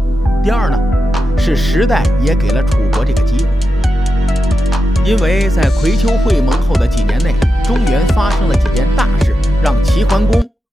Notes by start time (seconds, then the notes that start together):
Already playing: E1 D3 G3 B3 E4 B4
0.25 E1 E4 G5
0.70 F#5
0.92 E1 E5
1.15 clap
1.37 E1 D5
2.05 F#1 C#3 F#3 A#3 A#4 C#5, closed hi-hat
2.27 closed hi-hat
2.49 D5, closed hi-hat
2.71 F#1 C#5, closed hi-hat
2.94 clap, closed hi-hat
3.17 F#1 D5, closed hi-hat
3.39 closed hi-hat
3.62 closed hi-hat
3.84 F#1 F#5, closed hi-hat
4.06 closed hi-hat
4.28 E5, closed hi-hat
4.36 closed hi-hat
4.43 closed hi-hat
4.51 F#1 D5, closed hi-hat
4.58 closed hi-hat
4.66 closed hi-hat
4.73 clap, closed hi-hat
4.96 F#1 C#5, closed hi-hat
5.18 closed hi-hat
5.41 closed hi-hat
5.63 E1 D3 G3 B3 E4 B4 D5, kick, closed hi-hat, crash
5.85 closed hi-hat
6.08 E5, closed hi-hat
6.30 E1 D5, closed hi-hat
6.52 clap, closed hi-hat
6.75 E1 E5, kick, closed hi-hat
6.97 closed hi-hat
7.09 cross-stick
7.20 closed hi-hat
7.42 E1 G5, kick, closed hi-hat
7.65 closed hi-hat
7.76 cross-stick
7.87 F#5, closed hi-hat
8.09 E1 E5, kick, closed hi-hat
8.32 clap, closed hi-hat
8.54 E1 D5, kick, closed hi-hat
8.66 cross-stick
8.76 closed hi-hat
8.99 closed hi-hat
9.21 F#1 C#3 F#3 A#3 F#4 A#4 C#5, kick, closed hi-hat
9.44 closed hi-hat
9.66 D5, closed hi-hat
9.88 F#1 C#5, closed hi-hat
10.10 clap, closed hi-hat
10.33 F#1 D5, kick, closed hi-hat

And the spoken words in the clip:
第二呢，是时代也给了楚国这个机会，因为在葵丘会盟后的几年内，中原发生了几件大事，让齐桓公。